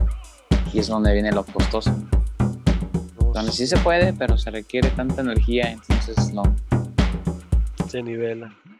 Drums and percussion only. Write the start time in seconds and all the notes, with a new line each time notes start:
0.11 closed hi-hat
0.24 open hi-hat
0.38 closed hi-hat
0.51 kick, snare, closed hi-hat, high conga
0.65 closed hi-hat, high conga
0.78 open hi-hat, high conga
0.93 closed hi-hat
1.05 kick, closed hi-hat
1.20 closed hi-hat
1.32 open hi-hat, muted conga
1.47 snare, closed hi-hat
1.59 kick, snare, closed hi-hat, high conga
1.73 closed hi-hat
1.86 open hi-hat, low conga
2.00 closed hi-hat
2.12 kick, closed hi-hat, muted conga
2.27 closed hi-hat
2.39 open hi-hat, low conga
2.53 closed hi-hat
2.66 kick, snare, closed hi-hat, high conga
2.81 closed hi-hat, high conga
2.94 open hi-hat, high conga
3.09 closed hi-hat
3.21 kick, closed hi-hat
3.35 closed hi-hat
3.47 open hi-hat, muted conga
3.62 closed hi-hat
3.75 kick, snare, closed hi-hat, high conga
3.89 closed hi-hat
4.01 open hi-hat, low conga
4.16 closed hi-hat
4.28 kick, closed hi-hat, muted conga
4.43 closed hi-hat
4.55 open hi-hat
4.69 closed hi-hat
4.82 kick, snare, closed hi-hat, high conga
4.97 closed hi-hat, high conga
5.09 open hi-hat, high conga
5.24 closed hi-hat
5.36 kick, closed hi-hat
5.51 closed hi-hat
5.63 open hi-hat, muted conga
5.78 closed hi-hat
5.90 kick, snare, closed hi-hat, high conga
6.04 closed hi-hat
6.17 open hi-hat, low conga
6.31 closed hi-hat
6.44 kick, closed hi-hat, muted conga
6.58 closed hi-hat
6.71 open hi-hat, low conga
6.85 closed hi-hat
6.98 kick, snare, closed hi-hat, high conga
7.12 closed hi-hat, high conga
7.25 open hi-hat, high conga
7.40 closed hi-hat
7.52 kick, closed hi-hat, muted conga
7.67 closed hi-hat
7.78 open hi-hat, muted conga
7.93 closed hi-hat